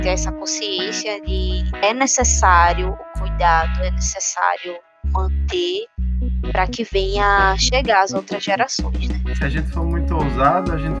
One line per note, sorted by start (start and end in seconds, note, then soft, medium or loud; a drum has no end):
0.00 0.29 A1 medium
0.00 1.69 D#4 medium
0.78 0.98 F#3 medium
0.78 0.98 B3 medium
0.78 0.99 D#4 medium
0.78 0.99 F#4 medium
1.27 1.70 B1 loud
1.72 1.92 F#3 medium
1.72 1.93 B3 medium
1.72 1.93 D#4 medium
1.72 1.93 F#4 medium
2.20 2.64 C#2 loud
2.20 5.45 E4 medium
2.67 2.90 A1 medium
2.67 2.87 G#3 medium
2.67 2.87 C#4 medium
2.67 2.87 E4 medium
2.67 2.87 G#4 medium
3.15 3.58 G#1 medium
3.60 4.05 B1 medium
3.60 3.80 G#3 medium
3.60 3.81 C#4 medium
3.60 3.81 E4 medium
3.60 3.81 G#4 medium
4.55 4.75 G#3 medium
4.55 4.75 C#4 medium
4.55 4.75 E4 medium
4.55 4.75 G#4 medium
5.04 5.47 C#2 loud
5.49 5.69 G#3 medium
5.49 5.69 C#4 medium
5.49 5.69 E4 medium
5.49 5.69 G#4 medium
5.97 6.41 B1 loud
5.97 9.21 D#4 loud
6.21 6.28 B2 medium
6.43 6.67 G#1 medium
6.43 6.63 F#3 medium
6.43 6.51 F#3 medium
6.43 6.63 B3 medium
6.43 6.51 B3 medium
6.43 6.63 D#4 medium
6.43 6.51 D#4 medium
6.43 6.63 F#4 medium
6.68 6.75 B2 medium
6.92 7.35 F#1 medium
7.15 7.22 B2 medium
7.37 7.82 A1 medium
7.37 7.57 F#3 medium
7.37 7.45 F#3 medium
7.37 7.57 B3 medium
7.37 7.45 B3 medium
7.37 7.45 D#4 medium
7.37 7.57 D#4 medium
7.37 7.58 F#4 medium
7.62 7.69 B2 medium
7.85 snare medium
8.09 8.16 B2 medium
8.16 snare medium
8.31 8.38 F#3 medium
8.31 8.51 F#3 medium
8.31 8.51 B3 medium
8.31 8.39 B3 medium
8.31 8.39 D#4 medium
8.31 8.51 D#4 loud
8.31 8.52 F#4 loud
8.31 snare medium
8.47 snare medium
8.56 8.63 B2 medium
8.79 9.69 B1 loud
8.79 snare medium
8.94 snare medium
9.03 9.10 B2 soft
9.10 snare medium
9.25 9.33 F#3 medium
9.25 9.45 F#3 medium
9.25 9.45 B3 medium
9.25 9.33 B3 medium
9.25 9.33 D#4 medium
9.25 9.45 D#4 medium
9.25 9.46 F#4 medium
9.42 snare medium
9.51 9.57 B2 medium
9.57 snare medium
9.72 10.17 C#2 loud
9.72 10.99 C#4 medium
9.72 closed hi-hat medium
9.98 10.04 C#3 medium
10.19 10.43 A1 loud
10.19 10.27 G#3 medium
10.19 10.39 G#3 medium
10.19 10.27 C#4 medium
10.19 10.40 C#4 medium
10.19 10.27 E4 medium
10.19 10.40 E4 medium
10.19 10.40 G#4 medium
10.19 closed hi-hat medium
10.19 high bongo medium
10.44 10.51 C#3 medium
10.44 10.99 G#4 loud
10.44 closed hi-hat medium
10.66 10.99 G#1 medium
10.66 kick loud
10.66 cross-stick loud
10.66 closed hi-hat loud
10.91 10.98 C#3 medium
10.91 high bongo medium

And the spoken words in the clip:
ter essa consciência de é necessário o cuidado, é necessário manter para que venha chegar às outras gerações, né? Se a gente for muito ousado, a gente